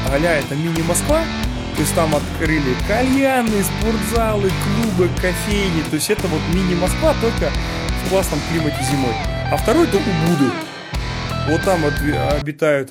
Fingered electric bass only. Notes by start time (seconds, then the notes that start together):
0.07 E1
0.42 muted fingered electric bass stroke
0.76 G1
1.10 D2
1.44 E1
1.78 G1
2.11 E1
2.46 A1
2.80 E1
3.14 muted fingered electric bass stroke
3.47 G1
3.82 D2
4.16 E1
4.50 G1
4.84 E1
5.17 A1
5.51 E1
5.85 muted fingered electric bass stroke
6.18 G1
6.53 D2
6.87 B1
7.55 E1
7.89 B1
8.23 E1
8.57 E1
8.90 G1
9.25 E1
9.58 E1
9.92 A1
10.95 E1
11.28 E1
11.63 G1
11.97 E1
12.31 E1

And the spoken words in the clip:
а это мини-Москва, то есть там открыли кальяны, спортзалы, клубы, кофейни. То есть это вот мини-Москва, только в классном климате зимой. А второй это Убуды. Вот там вот обитают